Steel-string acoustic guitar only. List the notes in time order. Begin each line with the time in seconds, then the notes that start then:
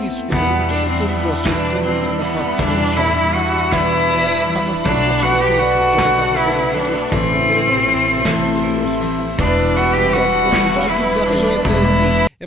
Already playing: A3 B3 C4 E4
0.30 E2 B2 E3 G3 D4 E4
0.88 E3 G3 D4 E4
1.07 E3 G3 D4 E4
1.25 E3 G3 D4 E4
1.43 E2 B2 E3 G3 D4 E4
2.01 E3 G3 D4 E4
2.20 E3 G3 D4 E4
2.39 E3 G3 D4 E4
2.58 E2 B2 E3 G3 D4 E4
3.14 E3 G3 D4 E4
3.33 E3 G3 D4 E4
3.52 E3 G3 D4 E4
3.71 E2 B2 E3 G3 D4 E4
4.28 E3 G3 D4 E4
4.47 E3 G3 D4 E4
4.66 E3 G3 D4 E4
4.84 B2 F#3 A3 D4 F#4
5.40 A3 D4 F#4
5.59 F#3 A3 D4 F#4
5.78 A3 D4 F#4
5.96 B2 F#3 A3 D4 F#4
6.54 A3 D4 F#4
6.74 F#3 A3 D4 F#4
6.92 A3 D4 F#4
7.11 A2 E3 A3 C4 E4
7.67 A3 C4 E4
7.87 E3 A3 C4 E4
8.05 A3 C4 E4
8.24 A2 E3 A3 C4 E4
8.82 A3 C4 E4
9.01 E3 A3 C4 E4
9.18 A3 C4 E4
9.38 E2 B2 E3 G3 D4 E4
9.95 E3 G3 D4 E4
10.14 E3 G3 D4 E4
10.32 E3 G3 D4 E4
10.50 E2 B2 E3 G3 D4 E4
11.08 E3 G3 D4 E4
11.26 E3 G3 D4 E4
11.46 E3 G3 D4 E4
11.65 E2 B2 E3 G3 D4 E4
12.21 G3 D4 E4